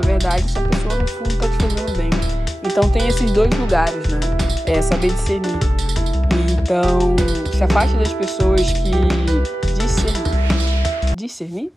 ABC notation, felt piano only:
X:1
M:4/4
L:1/8
Q:"Swing 16ths" 1/4=172
K:Flyd
V:1 name="Felt piano"
E z2 G2 B z2 | A2 B z E z2 G- | G B z2 A2 B z | E z2 G2 A z D |
A2 E z E z2 G- | G B z2 A2 E z | E z2 G2 B z2 | A2 E z E z e z |]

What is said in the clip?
verdade essa pessoa no fundo tá te fazendo bem. Então tem esses dois lugares, né? É saber discernir. Então, se afaste das pessoas que discernir. Discernir?